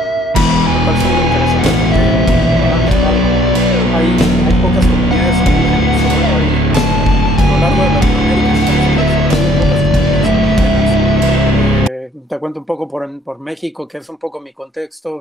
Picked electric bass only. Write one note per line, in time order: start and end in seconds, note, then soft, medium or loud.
0.36 0.65 E1 loud
0.68 0.97 E1 loud
1.01 1.60 E1 medium
1.63 2.23 A1 loud
2.28 2.91 A#1 loud
2.91 3.21 B1 loud
3.23 3.52 B1 loud
3.54 4.14 B1 medium
4.18 4.78 E1 loud
4.83 5.42 D1 loud
5.46 5.76 D1 loud
5.78 6.08 D1 medium
6.09 6.69 D1 medium
6.72 7.33 F#1 loud
7.39 7.98 F#1 loud
8.03 8.32 D1 loud
8.34 8.64 D1 medium
8.68 9.26 D1 medium
9.31 9.90 F#1 loud
9.94 10.53 F#1 loud
10.58 10.87 C#1 loud
10.89 11.19 C#1 medium
11.21 11.81 C#1 medium
11.83 11.88 F#1 loud